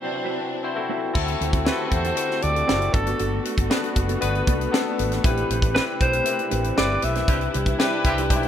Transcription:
Already playing: C3 F#3 C4 D4 E4 F#4 B4 C5
0.00 C4 F#4 B4
0.12 muted clean electric guitar stroke
0.24 C4 F#4 B4
0.37 C4 F#4 B4
0.51 muted clean electric guitar stroke
0.63 C4 E4 F#4 C5
0.75 C4 E4 F#4 A4, muted clean electric guitar stroke
0.89 C4 F#4 B4
1.02 muted clean electric guitar stroke
1.14 D2 D3 A3 C4 E4 F#4 A4, kick, crash
1.28 closed hi-hat
1.41 D2 C4 F#4 B4, closed hi-hat
1.53 C4 F#4 A4, kick, closed hi-hat
1.65 C4 E4 F#4 G4 A4 B4, snare
1.72 A4
1.79 muted clean electric guitar stroke
1.86 B4
1.91 E2 C5, muted clean electric guitar stroke, kick, closed hi-hat
2.04 C4 F#4 A4, closed hi-hat
2.16 C4 E4 F#4 A4, muted clean electric guitar stroke, closed hi-hat
2.29 muted clean electric guitar stroke, snare
2.42 D2 D5, closed hi-hat
2.55 muted clean electric guitar stroke, closed hi-hat
2.67 F#1 C4 E4 F#4 A4, snare
2.81 muted clean electric guitar stroke, closed hi-hat
2.93 G1 G3 B3 D4 F#4 A4, muted clean electric guitar stroke, kick, closed hi-hat
3.06 B3 F#4 B4, closed hi-hat
3.18 G1 B3 F#4 A4, closed hi-hat
3.44 B3 F#4 B4, closed hi-hat
3.57 G1 B3 F#4 A4, kick, closed hi-hat
3.70 B3 D4 F#4 A4 B4, snare
3.83 muted clean electric guitar stroke, closed hi-hat
3.96 F#1, muted clean electric guitar stroke, kick, closed hi-hat
4.08 B3 F#4 A4, closed hi-hat
4.21 G1 B3 D4 F#4 B4, muted clean electric guitar stroke, closed hi-hat
4.34 muted clean electric guitar stroke, closed hi-hat
4.47 C2 B3 F#4 A4, kick, closed hi-hat
4.60 B3 F#4 A4, closed hi-hat
4.72 B3 D4 F#4 A4, snare
4.85 muted clean electric guitar stroke
4.98 G#1, muted clean electric guitar stroke, closed hi-hat
5.12 B3 F#4 B4, snare, closed hi-hat
5.24 A1 C3 C4 E4 G4 B4, kick, closed hi-hat
5.37 closed hi-hat
5.49 A1 C4 G4 C5, closed hi-hat
5.62 C4 G4 B4, kick, closed hi-hat
5.74 C4 E4 G4 B4, snare
5.88 muted clean electric guitar stroke
6.00 B1 C5, muted clean electric guitar stroke, kick, closed hi-hat
6.12 C4 G4 B4, closed hi-hat
6.25 C4 E4 G4 A#4, muted clean electric guitar stroke, closed hi-hat
6.33 B4
6.38 muted clean electric guitar stroke, closed hi-hat
6.51 A1 C4 G4 B4, closed hi-hat
6.63 C4 G4 B4, closed hi-hat
6.77 G1 C4 E4 G4 B4 D5, snare
6.90 muted clean electric guitar stroke
7.02 B1 E5, muted clean electric guitar stroke, closed hi-hat
7.15 C4 G4 C5, snare, closed hi-hat
7.28 C2 G3 C4 D4 E4 G4 B4, kick, closed hi-hat
7.41 closed hi-hat
7.53 C2 E4 G4 C5, closed hi-hat
7.66 E4 G4 B4, kick, closed hi-hat
7.78 D4 E4 G4 B4, snare
7.91 muted clean electric guitar stroke
8.04 C2 C4 E4 G4, muted clean electric guitar stroke, kick, closed hi-hat
8.18 E4 G4 B4, closed hi-hat
8.30 B1 D4 D#4 G4 C5, muted clean electric guitar stroke, kick, closed hi-hat
8.36 E4
8.43 muted clean electric guitar stroke, closed hi-hat

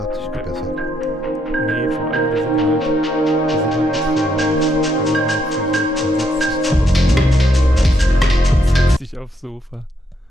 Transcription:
Already playing: D#4 F4 A#4 C5
0.10 shaker
0.32 G5, shaker
0.55 C#5, shaker
0.78 claves, shaker
1.01 shaker
1.12 F5
1.23 shaker
1.46 shaker
1.54 claves
1.69 claves, shaker
1.91 shaker
2.13 claves, shaker
2.36 shaker
2.58 shaker
2.81 shaker
3.04 shaker
3.26 shaker
3.49 shaker
3.71 shaker
3.94 shaker
4.17 shaker
4.26 D#5
4.39 claves, shaker
4.62 shaker
4.83 shaker
5.06 shaker
5.15 claves
5.29 claves, shaker
5.51 shaker
5.74 claves, shaker
5.97 shaker
6.19 shaker
6.41 claves, shaker
6.64 shaker
6.71 F1 F4, kick
6.87 shaker
6.95 open hi-hat
7.09 C2, shaker
7.17 cross-stick
7.32 shaker
7.40 open hi-hat
7.54 shaker
7.76 F1, shaker
7.85 kick, open hi-hat
7.99 claves, shaker
8.22 cross-stick, shaker
8.30 open hi-hat
8.45 shaker
8.52 F1, kick
8.67 shaker
8.75 open hi-hat, claves
8.89 C2, shaker

